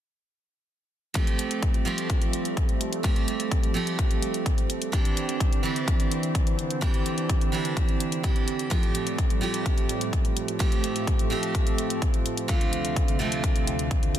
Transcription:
1.14 steel-string acoustic guitar F3 A3 C4 G4, analog synth pad F3 G3 A3, kick, closed hi-hat
1.27 closed hi-hat
1.39 closed hi-hat
1.51 closed hi-hat
1.63 kick, closed hi-hat
1.74 closed hi-hat
1.85 steel-string acoustic guitar F3 A3 C4 G4
1.98 closed hi-hat
2.10 kick, closed hi-hat
2.22 closed hi-hat
2.33 closed hi-hat
2.45 closed hi-hat
2.57 kick, closed hi-hat
2.69 closed hi-hat
2.81 closed hi-hat
2.93 closed hi-hat
3.03 steel-string acoustic guitar F3 A3 C4 G4, kick, closed hi-hat
3.16 closed hi-hat
3.28 closed hi-hat
3.40 closed hi-hat
3.51 kick, closed hi-hat
3.63 closed hi-hat
3.74 steel-string acoustic guitar F3 A3 C4 G4
3.87 closed hi-hat
3.99 kick, closed hi-hat
4.11 closed hi-hat
4.22 closed hi-hat
4.34 closed hi-hat
4.46 kick, closed hi-hat
4.58 closed hi-hat
4.70 closed hi-hat
4.82 closed hi-hat
4.92 analog synth pad D3 E3 C4, steel-string acoustic guitar E3 C4 D4 G4, kick, closed hi-hat
5.05 closed hi-hat
5.17 closed hi-hat
5.29 closed hi-hat
5.40 kick, closed hi-hat
5.53 closed hi-hat
5.63 steel-string acoustic guitar E3 C4 D4 G4
5.76 closed hi-hat
5.88 kick, closed hi-hat
6.00 closed hi-hat
6.11 closed hi-hat
6.23 closed hi-hat
6.35 kick, closed hi-hat
6.47 closed hi-hat
6.59 closed hi-hat
6.70 closed hi-hat
6.81 steel-string acoustic guitar E3 C4 D4 G4, kick, closed hi-hat
6.94 closed hi-hat
7.06 closed hi-hat
7.18 closed hi-hat
7.29 kick, closed hi-hat
7.41 closed hi-hat
7.52 steel-string acoustic guitar E3 C4 D4 G4
7.65 closed hi-hat
7.77 kick, closed hi-hat
7.89 closed hi-hat
8.00 closed hi-hat
8.12 closed hi-hat
8.23 steel-string acoustic guitar E3 C4 D4 G4, kick, closed hi-hat
8.36 closed hi-hat
8.48 closed hi-hat
8.59 closed hi-hat
8.70 analog synth pad A2 F3 G3, steel-string acoustic guitar F3 A3 C4 G4, kick, closed hi-hat
8.83 closed hi-hat
8.95 closed hi-hat
9.07 closed hi-hat
9.18 kick, closed hi-hat
9.30 closed hi-hat
9.41 steel-string acoustic guitar F3 A3 C4 G4
9.54 closed hi-hat
9.66 kick, closed hi-hat
9.78 closed hi-hat
9.89 closed hi-hat
10.01 closed hi-hat
10.13 kick, closed hi-hat
10.25 closed hi-hat
10.37 closed hi-hat
10.48 closed hi-hat
10.59 steel-string acoustic guitar F3 A3 C4 G4, analog synth pad A3, kick, closed hi-hat
10.72 closed hi-hat
10.84 closed hi-hat
10.96 closed hi-hat
11.07 kick, closed hi-hat
11.19 closed hi-hat
11.30 steel-string acoustic guitar F3 A3 C4 G4
11.43 closed hi-hat
11.55 kick, closed hi-hat
11.67 closed hi-hat
11.78 closed hi-hat
11.90 closed hi-hat
12.02 kick, closed hi-hat
12.14 closed hi-hat
12.26 closed hi-hat
12.37 closed hi-hat
12.48 analog synth pad D2 C3, steel-string acoustic guitar D3 A3 C4 F4, kick, closed hi-hat
12.61 closed hi-hat
12.73 closed hi-hat
12.85 closed hi-hat
12.96 kick, closed hi-hat
13.08 closed hi-hat
13.19 steel-string acoustic guitar D3 A3 C4 F4
13.32 closed hi-hat
13.44 kick, closed hi-hat
13.56 closed hi-hat
13.67 closed hi-hat
13.79 closed hi-hat
13.91 kick, closed hi-hat
14.03 closed hi-hat
14.15 closed hi-hat

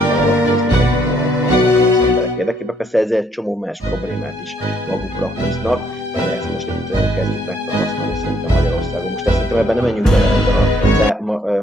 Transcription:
Already playing: cello section D3, french horn section A#3, woodwind section D4 G4 A#4 D5, viola section A#4 D5, violin section A#4 G5
0.19 tuba G1, double bass section G1, viola section G4 A#4, violin section A#4
0.45 double bass section G1, tuba G1, viola section A#4, violin section D5
0.70 tuba B1, double bass section B1, timpani B2, cello section D3, french horn section B3, woodwind section F#4 B4, violin section B4 F#5, viola section B4 D5, taiko
1.48 tuba B1, double bass section B1, cello section B3, french horn section F#4, viola section B4 D5, violin section F#5
1.75 tuba B1, double bass section B1, viola section F#4 B4, violin section B4
2.01 tuba B1, double bass section B1, viola section B4, violin section D5
3.83 double bass section G#1, tuba G#1, cello section G#2, french horn section B3 G#4, viola section B4, violin section D#5 G#5, taiko
4.09 tuba G#1, cello section G#2, violin section B4, viola section B4
4.60 tuba G#1, cello section G#2, viola section B4, violin section D#5
4.87 tuba G#1, cello section G#2, violin section B4, viola section B4
5.00 taiko
5.12 tuba G#1, cello section G#2, violin section G#4, viola section B4
5.38 double bass section E1, tuba E1, cello section E2, french horn section G4, viola section B4, violin section E5 G5
5.64 tuba E1, cello section E2, violin section B4, viola section B4
6.16 tuba E1, cello section E2, viola section B4, violin section E5
6.42 tuba E1, cello section E2, violin section B4, viola section B4
6.69 tuba E1, cello section E2, violin section G4, viola section B4
6.94 double bass section G#1, tuba G#1, cello section G#2, french horn section B3 G#4, viola section B4, violin section D#5 G#5, taiko
7.20 tuba G#1, cello section G#2, violin section B4, viola section B4
7.71 tuba G#1, cello section G#2, viola section B4, violin section D#5
7.98 tuba G#1, cello section G#2, violin section B4, viola section B4
8.11 taiko
8.24 tuba G#1, cello section G#2, violin section G#4, viola section B4
8.49 tuba E1, double bass section E1, cello section E2, viola section B4, violin section E5 G5, taiko
8.75 tuba E1, cello section E2, violin section B4, viola section B4
9.27 tuba E1, cello section E2, french horn section G4, viola section B4, violin section E5, taiko
9.53 tuba E1, cello section E2, viola section B4, violin section B4
9.79 tuba E1, cello section E2, violin section G4, viola section B4
10.04 tuba G#1, double bass section G#1, cello section G#2, viola section D#3 G#3, woodwind section G#3 G#4 B4 D#5, violin section B3 B4, french horn section B3, concert bass drum, taiko, crash, impact
10.31 tuba G#1, double bass section G#1, cello section G#2, viola section D#3
10.57 tuba G#1, double bass section G#1, cello section G#2, viola section D#3, taiko low
10.83 tuba G#1, double bass section G#1, cello section G#2, viola section D#3, french horn section C#4, violin section C#5, taiko

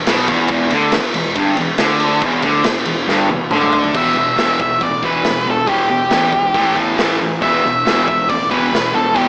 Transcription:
0.07 picked electric bass B1, distorted electric guitar B2, snare, ride
0.28 picked electric bass E1, distorted electric guitar E2, kick, ride
0.48 picked electric bass E1, distorted electric guitar E2, kick, ride
0.70 picked electric bass D2, distorted electric guitar D3, ride
0.92 picked electric bass E1, distorted electric guitar E2, snare, ride
1.14 picked electric bass E1, distorted electric guitar E2, ride
1.36 picked electric bass G1, distorted electric guitar G2, kick, ride
1.57 picked electric bass E1, distorted electric guitar E2, ride
1.78 picked electric bass D2, distorted electric guitar D3, snare, ride
2.00 ride
2.22 picked electric bass E1, distorted electric guitar E2, kick, ride
2.42 picked electric bass D2, distorted electric guitar D3, kick, ride
2.63 picked electric bass E1, distorted electric guitar E2, snare, ride
2.85 picked electric bass E1, distorted electric guitar E2, ride
3.07 picked electric bass G1, distorted electric guitar G2, snare
3.30 picked electric bass E1, distorted electric guitar E2, high tom
3.50 picked electric bass D2, distorted electric guitar D3, mid tom
3.61 mid tom
3.73 floor tom
3.84 floor tom
3.94 picked electric bass E1, distorted electric guitar E2 B2 E3, lead electric guitar E5, kick, crash
4.15 picked electric bass E1, distorted electric guitar E2 B2
4.37 picked electric bass E1, distorted electric guitar E2 B2 E3, snare, open hi-hat
4.60 picked electric bass E1, distorted electric guitar E2 B2, lead electric guitar E5, kick
4.80 picked electric bass A1, distorted electric guitar E2 B2, lead electric guitar D5, kick, open hi-hat
5.02 picked electric bass E1, distorted electric guitar E2 B2 E3, lead electric guitar B4, kick
5.24 picked electric bass E1, distorted electric guitar E2 B2, snare, open hi-hat
5.46 picked electric bass E1, distorted electric guitar E2 B2
5.51 lead electric guitar A4
5.67 picked electric bass E1, distorted electric guitar E2 B2 E3, lead electric guitar G4, kick, open hi-hat
5.89 distorted electric guitar E2 B2, lead electric guitar G4
6.09 picked electric bass A1, distorted electric guitar E2 B2 E3, snare, open hi-hat
6.32 picked electric bass E1, distorted electric guitar E2 B2, kick
6.54 picked electric bass A1, distorted electric guitar A2 E3 A3, kick, open hi-hat
6.74 picked electric bass E2, distorted electric guitar A2 E3 A3, kick
6.97 picked electric bass A1, distorted electric guitar A2 E3 A3, snare, open hi-hat
7.19 picked electric bass A1, distorted electric guitar A2 E3
7.41 picked electric bass E1, distorted electric guitar E2 B2 E3, lead electric guitar E5, kick, open hi-hat
7.65 picked electric bass E1, distorted electric guitar E2 B2
7.85 picked electric bass E1, distorted electric guitar E2 B2 E3, snare, open hi-hat
8.07 picked electric bass E1, distorted electric guitar E2 B2, lead electric guitar E5, kick
8.29 picked electric bass A1, distorted electric guitar E2 B2, lead electric guitar D5, kick, open hi-hat
8.50 picked electric bass E1, distorted electric guitar E2 B2 E3, lead electric guitar B4, kick
8.72 picked electric bass E1, distorted electric guitar E2 B2, snare, open hi-hat
8.93 picked electric bass E1, distorted electric guitar E2 B2, lead electric guitar A4
9.14 picked electric bass E1, distorted electric guitar E2 B2 E3, lead electric guitar G4, kick, open hi-hat

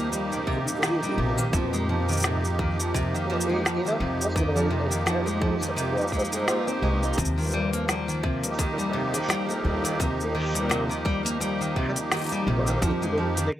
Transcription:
Already playing: upright bass D#2, accordion F3 A#3 D#4 G4, steel-string acoustic guitar A#3
0.12 steel-string acoustic guitar G3, shaker
0.32 steel-string acoustic guitar D#3, shaker
0.47 steel-string acoustic guitar C3, kick
0.68 shaker
0.82 steel-string acoustic guitar D#3, snare, shaker
1.03 steel-string acoustic guitar G3, shaker
1.18 upright bass A#1, steel-string acoustic guitar C3
1.37 steel-string acoustic guitar D#3, shaker
1.53 upright bass F2, steel-string acoustic guitar F3, accordion F3, kick, shaker
1.73 steel-string acoustic guitar G#3, shaker
1.89 steel-string acoustic guitar F3
2.09 steel-string acoustic guitar D#3, shaker
2.12 shaker
2.17 shaker
2.20 shaker
2.22 steel-string acoustic guitar C3, snare, shaker
2.25 shaker
2.45 shaker
2.59 steel-string acoustic guitar D#3, kick
2.79 steel-string acoustic guitar F3, shaker
2.94 steel-string acoustic guitar C3, kick, shaker
3.14 steel-string acoustic guitar D#3, shaker
3.30 steel-string acoustic guitar F3
3.41 shaker
3.49 steel-string acoustic guitar G#3
3.65 steel-string acoustic guitar F3, snare, shaker
3.85 steel-string acoustic guitar D#3, shaker
4.00 upright bass F2, steel-string acoustic guitar C3
4.21 shaker
4.36 steel-string acoustic guitar D#3, kick, shaker
4.55 steel-string acoustic guitar F3, shaker
4.70 steel-string acoustic guitar C3
4.90 steel-string acoustic guitar D#3, shaker
5.06 steel-string acoustic guitar F3, snare, shaker
5.26 steel-string acoustic guitar G#3, shaker
5.41 steel-string acoustic guitar F3, kick
5.61 steel-string acoustic guitar D#3, shaker
5.76 steel-string acoustic guitar C3, shaker
5.97 shaker
6.01 shaker
6.08 shaker
6.12 steel-string acoustic guitar G#3, kick, shaker
6.19 shaker
6.25 shaker
6.32 steel-string acoustic guitar G#3, shaker
6.47 upright bass A#2, steel-string acoustic guitar F4, snare, shaker
6.67 steel-string acoustic guitar C4, shaker
6.82 upright bass C2, steel-string acoustic guitar G#3
7.03 steel-string acoustic guitar D#4, shaker
7.13 shaker
7.17 upright bass D#2, steel-string acoustic guitar C3, kick, open hi-hat, shaker
7.25 shaker
7.38 steel-string acoustic guitar D#3, accordion A#3, shaker
7.41 shaker
7.42 shaker
7.44 shaker
7.46 shaker
7.48 shaker
7.50 shaker
7.52 steel-string acoustic guitar G3, shaker
7.73 steel-string acoustic guitar A#3, open hi-hat
7.88 steel-string acoustic guitar G3, snare, open hi-hat, shaker
8.08 steel-string acoustic guitar D#3, shaker
8.23 steel-string acoustic guitar C3, kick
8.44 open hi-hat, shaker
8.49 accordion D#4 G4
8.58 steel-string acoustic guitar D#3, kick, open hi-hat, shaker
8.78 steel-string acoustic guitar G3, shaker
8.93 steel-string acoustic guitar C3
9.13 steel-string acoustic guitar D#3, open hi-hat, shaker
9.29 steel-string acoustic guitar G3, snare, open hi-hat, shaker
9.49 steel-string acoustic guitar A#3, shaker
9.64 upright bass D#2, steel-string acoustic guitar G3
9.84 steel-string acoustic guitar D#3, open hi-hat, shaker
10.00 steel-string acoustic guitar C3, kick, open hi-hat, shaker
10.21 shaker
10.35 steel-string acoustic guitar D#3
10.54 steel-string acoustic guitar G3, open hi-hat, shaker
10.69 steel-string acoustic guitar C3, snare, open hi-hat, shaker
10.89 steel-string acoustic guitar D#3, shaker
11.05 steel-string acoustic guitar G3, kick
11.25 steel-string acoustic guitar A#3, open hi-hat, shaker
11.40 steel-string acoustic guitar G3, open hi-hat, shaker
11.61 steel-string acoustic guitar D#3, shaker
11.76 steel-string acoustic guitar C3, kick
11.96 open hi-hat, shaker
12.12 steel-string acoustic guitar D#3, snare, open hi-hat, shaker
12.14 open hi-hat
12.17 open hi-hat
12.19 open hi-hat
12.22 open hi-hat
12.24 open hi-hat
12.26 open hi-hat
12.29 steel-string acoustic guitar G3, open hi-hat, shaker
12.47 upright bass A#1, steel-string acoustic guitar C3
12.67 steel-string acoustic guitar D#3, shaker
12.82 upright bass F2, steel-string acoustic guitar F3, kick, open hi-hat, shaker
13.02 steel-string acoustic guitar G#3, shaker
13.18 steel-string acoustic guitar F3
13.37 steel-string acoustic guitar D#3, open hi-hat, shaker

